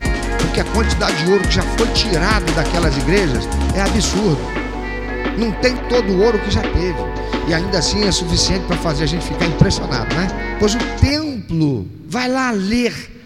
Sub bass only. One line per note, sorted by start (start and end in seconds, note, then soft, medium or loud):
0.05 0.56 F#1 loud
0.57 0.73 F#1 medium
0.74 0.94 C#2 loud
0.92 1.00 F#1 loud
1.44 1.95 F#1 loud
1.96 2.29 F#1 medium
2.31 2.82 F#1 medium
2.83 3.34 F#1 loud
3.35 3.51 F#1 medium
3.52 3.71 C#2 loud
3.69 3.88 F#1 loud
3.87 3.97 C#2 medium
3.96 4.03 F#1 loud
4.04 4.12 C#2 medium
4.22 9.75 G1 medium
9.76 11.11 F#1 medium